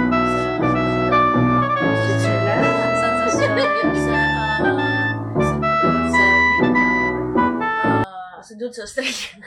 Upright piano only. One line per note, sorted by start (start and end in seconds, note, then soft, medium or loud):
0.00 0.56 B1 medium
0.00 0.56 B2 medium
0.00 0.55 E3 medium
0.00 0.55 F#3 medium
0.00 0.56 B3 medium
0.00 0.57 F#4 medium
0.58 1.30 B1 medium
0.58 1.30 B2 medium
0.58 1.29 E3 medium
0.58 1.30 F#3 medium
0.58 1.30 B3 medium
0.58 1.31 F#4 medium
1.33 1.54 B1 medium
1.33 1.54 B2 medium
1.33 1.54 E3 medium
1.33 1.54 F#3 medium
1.33 1.54 B3 medium
1.33 1.54 F#4 medium
1.80 2.54 A1 medium
1.80 2.54 A2 medium
1.80 2.53 E3 medium
1.80 2.53 A3 medium
1.80 2.54 C#4 medium
1.80 2.55 A4 medium
2.55 3.30 E1 medium
2.55 3.30 E2 medium
2.55 3.29 E3 medium
2.55 3.29 A3 medium
2.55 3.30 C#4 medium
2.59 3.31 A4 medium
3.33 3.55 A1 medium
3.33 3.55 A2 medium
3.33 3.55 E3 soft
3.33 3.55 A3 medium
3.33 3.55 C#4 soft
3.33 3.55 A4 medium
3.82 4.57 D2 medium
3.82 4.57 D3 medium
3.82 4.56 E3 medium
3.82 4.56 A3 soft
3.82 4.57 D4 medium
3.82 4.58 F#4 medium
4.58 5.32 A1 medium
4.58 5.32 A2 medium
4.58 5.31 E3 medium
4.58 5.32 A3 medium
4.58 5.32 D4 medium
4.62 5.33 F#4 medium
5.35 5.57 D2 medium
5.35 5.57 D3 medium
5.35 5.56 E3 medium
5.35 5.57 A3 medium
5.35 5.57 D4 medium
5.35 5.57 F#4 medium
5.83 6.56 E2 medium
5.83 6.56 E3 medium
5.83 6.56 G3 soft
5.83 6.56 B3 medium
5.83 6.57 G4 medium
6.58 7.31 B1 medium
6.58 7.31 B2 medium
6.58 7.30 E3 medium
6.58 7.31 G3 medium
6.58 7.31 B3 medium
6.58 7.32 G4 medium
7.35 7.56 E2 medium
7.35 7.56 E3 medium
7.35 7.56 G3 medium
7.35 7.56 B3 medium
7.35 7.56 G4 medium
7.82 8.04 A1 medium
7.82 8.04 A2 medium
7.82 8.04 F#3 medium
7.82 8.04 A3 medium
7.82 8.04 D4 medium
7.87 8.04 A4 medium